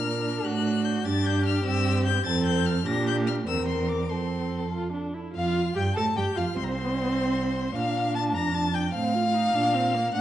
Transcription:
0.00 0.45 A#2 medium
0.00 1.03 D4 medium
0.00 0.47 A#4 medium
0.00 0.46 F6 loud
0.45 1.05 A2 medium
0.45 1.07 F#4 medium
0.45 0.86 F#6 loud
0.85 1.07 G6 loud
1.05 1.64 G2 loud
1.05 1.64 D4 loud
1.05 2.27 G4 loud
1.05 1.27 A6 loud
1.26 1.46 G6 loud
1.46 1.66 F6 loud
1.65 2.24 G2 loud
1.65 2.24 C4 loud
1.65 2.05 E6 loud
2.06 2.26 G6 loud
2.25 2.85 F2 loud
2.25 2.85 C4 loud
2.25 2.86 A4 medium
2.25 2.46 A6 loud
2.46 2.68 G6 loud
2.66 2.87 F6 loud
2.86 3.44 A#2 loud
2.86 3.43 D4 medium
2.86 3.44 G4 medium
2.86 3.06 A#6 loud
3.08 3.16 G6 loud
3.27 3.35 F6 loud
3.47 4.12 E2 medium
3.47 4.09 C4 medium
3.47 4.12 A#4 medium
3.47 3.68 E6 loud
3.69 3.91 C6 loud
3.89 4.11 D6 medium
4.09 5.15 F2 medium
4.09 4.67 C4 medium
4.09 5.15 A4 medium
4.09 4.72 C6 medium
4.73 4.92 F4 medium
4.93 5.15 D4 medium
5.14 5.34 E4 medium
5.34 5.73 F2 medium
5.34 5.73 F4 loud
5.34 5.73 F5 loud
5.34 5.78 F6 medium
5.75 5.96 G2 medium
5.75 5.83 G4 medium
5.75 5.96 G5 medium
5.75 5.96 G6 loud
5.96 6.05 A2 loud
5.96 6.04 A4 loud
5.96 6.16 A5 loud
5.96 6.05 A6 loud
6.16 6.24 G2 medium
6.16 6.37 G4 loud
6.16 6.25 G5 medium
6.16 6.39 G6 medium
6.36 6.44 F2 medium
6.36 6.58 F4 medium
6.36 6.45 F5 loud
6.36 6.57 F6 loud
6.56 7.73 C2 medium
6.56 7.75 C4 loud
6.56 7.73 C5 loud
6.56 6.66 C6 loud
6.64 6.72 A#5 medium
6.71 7.77 C6 loud
7.76 8.36 A#2 medium
7.76 8.91 D4 medium
7.76 8.16 F5 loud
7.76 8.15 F6 loud
8.15 8.36 A5 loud
8.15 8.23 A6 loud
8.34 8.95 F2 medium
8.34 8.56 A#5 loud
8.34 8.56 A#6 loud
8.54 8.76 A5 loud
8.54 8.76 A6 loud
8.74 8.94 G5 loud
8.74 8.93 G6 loud
8.94 9.53 A2 medium
8.94 9.16 C4 medium
8.94 10.12 F5 loud
8.94 10.12 F6 loud
9.14 9.35 F4 medium
9.34 9.56 D#4 medium
9.54 10.13 A#2 medium
9.54 9.76 D4 loud
9.74 9.96 C4 loud
9.94 10.14 A#3 loud
10.14 10.21 A2 medium
10.14 10.21 D4 loud
10.14 10.21 F#5 loud
10.14 10.21 F#6 loud

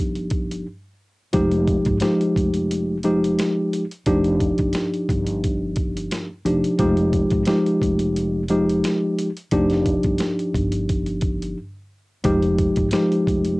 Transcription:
0.00 0.62 G1 medium
0.00 0.66 F3 medium
0.00 0.66 D4 medium
0.00 0.66 D#4 medium
0.00 0.66 G4 loud
0.15 closed hi-hat soft
0.30 kick loud
0.30 closed hi-hat medium
0.51 closed hi-hat medium
1.33 1.75 F1 loud
1.33 1.97 F3 medium
1.33 1.97 G#3 medium
1.33 1.97 D#4 medium
1.33 1.97 G4 loud
1.33 kick loud
1.33 closed hi-hat loud
1.52 closed hi-hat soft
1.68 kick medium
1.68 closed hi-hat medium
1.85 1.99 G#1 medium
1.85 kick medium
1.85 closed hi-hat soft
2.00 2.96 F3 medium
2.00 2.97 G#3 medium
2.00 2.97 D#4 medium
2.00 2.97 G4 medium
2.00 snare loud
2.00 snare medium
2.00 closed hi-hat loud
2.21 closed hi-hat soft
2.36 3.35 F1 medium
2.36 kick medium
2.36 closed hi-hat medium
2.54 closed hi-hat medium
2.71 closed hi-hat medium
3.03 3.83 F3 medium
3.03 3.84 G#3 medium
3.03 3.84 D#4 medium
3.03 3.84 G4 loud
3.03 closed hi-hat medium
3.24 closed hi-hat medium
3.39 snare loud
3.39 snare medium
3.39 closed hi-hat loud
3.73 closed hi-hat medium
3.91 closed hi-hat soft
4.06 4.48 F1 loud
4.06 6.27 F3 medium
4.06 6.27 D4 medium
4.06 6.28 D#4 medium
4.06 6.28 G4 loud
4.06 kick loud
4.06 closed hi-hat medium
4.24 closed hi-hat soft
4.40 kick medium
4.40 closed hi-hat medium
4.58 4.71 G1 medium
4.58 kick medium
4.58 closed hi-hat medium
4.73 snare loud
4.73 snare medium
4.73 closed hi-hat loud
4.94 closed hi-hat soft
5.09 6.07 G1 medium
5.09 kick medium
5.09 closed hi-hat medium
5.27 closed hi-hat medium
5.44 kick medium
5.44 closed hi-hat medium
5.76 kick medium
5.76 closed hi-hat medium
5.97 closed hi-hat medium
6.11 snare loud
6.11 closed hi-hat loud
6.45 6.60 F1 medium
6.45 6.77 F3 medium
6.45 6.77 D4 medium
6.45 6.77 D#4 medium
6.45 6.77 G4 medium
6.45 closed hi-hat medium
6.64 closed hi-hat soft
6.78 7.21 F1 loud
6.78 7.42 F3 loud
6.78 7.42 G#3 medium
6.78 7.42 D#4 medium
6.78 7.43 G4 loud
6.78 kick loud
6.78 closed hi-hat medium
6.97 closed hi-hat soft
7.13 kick medium
7.13 closed hi-hat medium
7.31 7.44 G#1 medium
7.31 kick medium
7.31 closed hi-hat medium
7.46 8.42 F3 medium
7.46 8.42 G#3 medium
7.46 8.42 D#4 medium
7.46 8.42 G4 loud
7.46 snare loud
7.46 snare medium
7.46 closed hi-hat medium
7.66 closed hi-hat soft
7.82 8.80 F1 medium
7.82 kick medium
7.82 closed hi-hat medium
7.99 closed hi-hat medium
8.16 closed hi-hat medium
8.48 9.29 F3 medium
8.48 9.29 G#3 medium
8.48 9.29 D#4 medium
8.48 9.29 G4 loud
8.48 closed hi-hat medium
8.70 closed hi-hat medium
8.84 snare loud
8.84 snare medium
8.84 closed hi-hat loud
9.19 closed hi-hat medium
9.37 closed hi-hat soft
9.51 9.94 F1 loud
9.51 11.56 F3 medium
9.51 11.57 D4 medium
9.51 11.57 D#4 medium
9.51 11.57 G4 loud
9.51 kick loud
9.51 closed hi-hat loud
9.70 snare soft
9.70 closed hi-hat soft
9.86 kick medium
9.86 closed hi-hat medium
10.03 10.17 G1 medium
10.03 kick medium
10.03 closed hi-hat soft
10.18 snare loud
10.18 snare medium
10.18 closed hi-hat loud
10.39 closed hi-hat soft
10.54 11.53 G1 medium
10.54 kick medium
10.54 closed hi-hat medium
10.72 closed hi-hat medium
10.89 kick medium
10.89 closed hi-hat medium
11.06 closed hi-hat soft
11.21 kick loud
11.21 closed hi-hat medium
11.42 closed hi-hat medium
12.24 12.66 F1 loud
12.24 12.88 F3 loud
12.24 12.88 G#3 medium
12.24 12.88 D#4 medium
12.24 12.88 G4 loud
12.24 kick loud
12.24 closed hi-hat medium
12.42 closed hi-hat soft
12.58 kick medium
12.58 closed hi-hat medium
12.76 12.89 G#1 medium
12.76 kick medium
12.76 closed hi-hat medium
12.91 13.59 F3 medium
12.91 13.59 G#3 medium
12.91 13.59 D#4 medium
12.91 13.59 G4 loud
12.91 snare loud
12.91 snare medium
12.91 closed hi-hat loud
13.12 closed hi-hat soft
13.27 13.59 F1 medium
13.27 kick medium
13.27 closed hi-hat medium
13.45 closed hi-hat medium

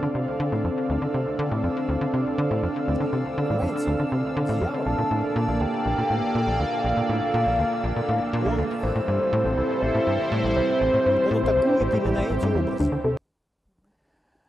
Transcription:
0.00 0.08 D3 medium
0.00 12.81 E3 medium
0.00 4.82 C4 medium
0.00 8.79 D4 medium
0.00 8.79 A4 medium
0.00 4.82 D5 medium
0.00 8.79 F5 medium
0.00 12.81 E6 medium
0.15 0.27 C3 medium
0.40 0.52 D3 medium
0.52 0.64 A2 medium
0.65 0.70 F2 medium
0.90 0.98 D2 medium
1.02 1.07 D3 medium
1.14 1.26 C3 medium
1.39 1.51 D3 loud
1.52 1.63 A2 medium
1.64 1.69 F2 medium
1.89 1.98 D2 medium
2.01 2.07 D3 medium
2.14 2.25 C3 medium
2.38 2.50 D3 medium
2.51 2.63 A2 medium
2.63 2.68 F2 medium
2.88 2.97 D2 medium
3.00 3.06 D3 medium
3.13 3.25 C3 medium
3.38 3.49 D3 medium
3.50 3.62 A2 medium
3.62 3.68 F2 medium
3.87 3.96 D2 medium
4.00 4.05 D3 medium
4.12 4.24 C3 medium
4.37 4.48 D3 medium
4.49 4.61 A2 medium
4.61 4.67 F2 medium
4.86 4.95 A#1 medium
4.86 8.79 A#3 medium
4.86 8.79 D5 medium
4.86 5.32 A5 loud
4.98 5.04 A#2 medium
5.11 5.23 A2 medium
5.36 5.48 A#2 loud
5.48 5.60 A#1 medium
5.61 5.66 D2 medium
5.61 6.61 G5 loud
5.85 5.94 A#1 medium
5.98 6.03 A#2 medium
6.10 6.22 A2 medium
6.35 6.47 A#2 medium
6.47 6.59 A#1 medium
6.60 6.65 D2 medium
6.60 8.58 F5 loud
6.85 6.93 A#1 medium
6.97 7.02 A#2 medium
7.10 7.21 A2 medium
7.34 7.46 A#2 loud
7.47 7.58 A#1 medium
7.59 7.64 D2 medium
7.84 7.93 A#1 medium
7.96 8.02 A#2 medium
8.09 8.20 A2 medium
8.33 8.45 A#2 loud
8.46 8.58 A#1 medium
8.58 8.64 D2 medium
8.83 8.92 A1 medium
8.83 12.76 G3 medium
8.83 12.76 C4 medium
8.83 12.76 E4 medium
8.83 10.79 A4 medium
8.83 9.84 C5 medium
8.83 12.76 C5 medium
8.95 9.01 A2 medium
9.08 9.20 G2 medium
9.33 9.44 A2 loud
9.45 9.57 A1 medium
9.57 9.63 C2 medium
9.82 9.91 A1 medium
9.82 10.32 E5 loud
9.95 10.00 A2 medium
10.07 10.19 G2 medium
10.32 10.44 A2 loud
10.44 10.56 A1 medium
10.57 10.62 C2 medium
10.57 12.51 C5 loud
10.81 10.90 A1 medium
10.81 12.78 G4 medium
10.94 10.99 A2 medium
11.06 11.18 G2 medium
11.31 11.43 A2 medium
11.43 11.55 A1 medium
11.56 11.61 C2 medium
11.81 11.90 A1 medium
11.93 11.98 A2 medium
12.05 12.14 A1 loud
12.18 12.23 A1 medium
12.30 12.39 A1 medium
12.43 12.54 G2 loud
12.55 12.67 E2 medium
12.80 13.18 D2 medium
12.80 12.89 D2 medium
12.80 13.18 C4 medium
12.80 13.18 D4 medium
12.80 12.86 D4 medium
12.80 13.18 D4 medium
12.80 13.18 F4 medium
12.80 13.18 A4 medium
12.80 13.18 D5 medium
12.92 12.97 D3 medium
13.04 13.16 C3 medium
13.04 13.14 A4 medium

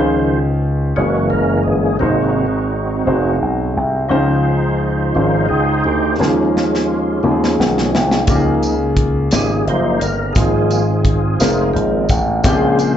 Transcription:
0.00 0.92 C#2 medium
0.00 0.93 C#3 medium
0.00 0.39 D#3 soft
0.00 0.39 F3 soft
0.00 0.81 C#4 medium
0.00 0.81 D#4 medium
0.00 0.82 F4 medium
0.00 0.82 G#4 medium
0.00 0.39 C5 medium
0.00 0.85 C5 medium
0.96 1.29 F#1 medium
0.96 1.97 E3 soft
0.96 1.97 G#3 soft
0.96 1.97 A#3 medium
0.96 1.97 C#4 medium
0.96 1.86 C#4 medium
0.96 1.87 E4 medium
0.96 1.29 F#4 medium
0.96 1.86 F#4 medium
0.96 1.87 G#4 medium
0.96 1.87 A#4 medium
1.30 1.64 F#1 medium
1.30 1.63 A#4 medium
1.63 1.98 G1 medium
1.63 1.97 G#4 medium
1.99 3.02 G#1 medium
1.99 3.02 G#2 medium
1.99 2.47 C3 soft
1.99 2.47 F#3 soft
1.99 2.47 A#3 soft
1.99 3.36 C4 soft
1.99 2.91 C4 medium
1.99 3.36 D#4 soft
1.99 2.91 D#4 medium
1.99 3.36 F#4 medium
1.99 2.91 F#4 medium
1.99 2.91 G#4 medium
1.99 2.91 C5 medium
3.06 3.38 F1 medium
3.06 3.95 C4 medium
3.06 3.95 D#4 medium
3.06 3.96 F#4 medium
3.06 3.96 G#4 medium
3.06 3.96 C5 medium
3.42 3.73 B1 medium
3.76 4.08 C2 medium
4.09 5.11 C#2 medium
4.09 5.11 C#3 medium
4.09 5.15 F3 soft
4.09 4.99 C#4 medium
4.09 6.14 D#4 soft
4.09 4.99 D#4 medium
4.09 5.00 F4 medium
4.09 5.00 G#4 medium
4.09 6.15 C5 soft
4.09 5.00 C5 medium
5.15 5.47 G#1 medium
5.15 5.47 D#3 soft
5.15 5.47 F3 soft
5.15 6.04 C#4 medium
5.15 5.48 C#4 soft
5.15 6.04 D#4 medium
5.15 5.47 F4 medium
5.15 6.04 F4 medium
5.15 6.05 G#4 medium
5.15 6.05 C5 medium
5.49 5.82 C#2 medium
5.49 5.85 G#4 medium
5.84 6.17 D2 medium
5.84 6.17 G4 medium
6.19 7.20 D#2 medium
6.19 7.20 D#3 medium
6.19 7.21 F3 soft
6.19 7.23 G#3 soft
6.19 7.09 A#3 medium
6.19 7.08 C#4 medium
6.19 7.20 C#4 medium
6.19 7.09 D#4 medium
6.19 7.55 F4 medium
6.19 7.09 G#4 medium
6.19 7.09 A#4 medium
6.19 snare medium
6.57 snare medium
6.75 snare medium
7.23 7.55 D#2 medium
7.23 8.24 D#3 medium
7.23 8.24 F3 soft
7.23 8.24 G#3 soft
7.23 8.13 A#3 medium
7.23 8.13 C#4 medium
7.23 8.24 C#4 medium
7.23 8.13 D#4 medium
7.23 8.13 F4 medium
7.23 7.30 G4 medium
7.31 8.17 G#4 medium
7.44 snare medium
7.59 7.91 B1 medium
7.59 snare medium
7.78 snare medium
7.94 8.26 C2 medium
7.94 snare medium
8.11 snare medium
8.27 9.28 C#2 medium
8.27 9.28 C#3 medium
8.27 8.75 F3 soft
8.27 9.17 A#3 medium
8.27 8.75 A#3 soft
8.27 9.17 C#4 medium
8.27 9.18 D#4 medium
8.27 8.75 D#4 soft
8.27 9.17 F4 medium
8.27 8.35 G4 medium
8.27 kick loud
8.27 closed hi-hat medium
8.27 tambourine soft
8.36 9.21 G#4 medium
8.62 closed hi-hat soft
8.62 tambourine soft
8.97 kick medium
8.97 closed hi-hat medium
9.31 9.64 G#1 medium
9.31 10.22 A#3 medium
9.31 10.22 C#4 medium
9.31 10.22 D#4 medium
9.31 10.22 F4 medium
9.31 10.23 G4 medium
9.31 9.65 G#4 medium
9.31 snare medium
9.31 closed hi-hat medium
9.31 tambourine medium
9.67 9.99 F#1 medium
9.67 10.00 F3 soft
9.67 10.00 A#3 soft
9.67 10.00 D#4 soft
9.67 10.04 C5 medium
9.67 closed hi-hat soft
9.99 10.33 G1 medium
9.99 10.36 A#4 medium
9.99 closed hi-hat medium
9.99 tambourine soft
10.33 11.36 G#1 medium
10.33 11.37 G#2 medium
10.33 10.82 F3 soft
10.33 11.25 G#3 medium
10.33 10.82 A#3 soft
10.33 11.71 C4 medium
10.33 11.25 C4 medium
10.33 11.25 D#4 medium
10.33 11.26 F4 medium
10.33 11.69 G#4 medium
10.33 kick loud
10.33 closed hi-hat medium
10.33 tambourine soft
10.37 11.71 F4 soft
10.37 11.26 G#4 medium
10.70 closed hi-hat soft
10.70 tambourine soft
11.05 kick medium
11.05 closed hi-hat medium
11.39 11.72 F1 medium
11.39 12.29 G#3 medium
11.39 12.29 C4 medium
11.39 12.29 D#4 medium
11.39 12.29 F4 medium
11.39 12.30 A#4 medium
11.39 snare medium
11.39 closed hi-hat medium
11.39 tambourine medium
11.74 12.07 G#1 medium
11.74 12.06 F3 soft
11.74 12.06 A#3 soft
11.74 12.05 C4 soft
11.74 closed hi-hat soft
12.09 12.42 A1 medium
12.09 kick medium
12.09 closed hi-hat medium
12.09 tambourine soft
12.43 12.97 A#1 medium
12.43 12.97 A#2 medium
12.43 12.97 C#3 soft
12.43 12.97 G#3 soft
12.43 12.97 A#3 medium
12.43 12.97 C4 medium
12.43 12.97 C#4 medium
12.43 12.97 F4 medium
12.43 12.52 G4 medium
12.43 12.97 C5 medium
12.43 kick loud
12.43 closed hi-hat medium
12.43 tambourine medium
12.52 12.97 G#4 medium
12.79 closed hi-hat soft
12.79 tambourine soft

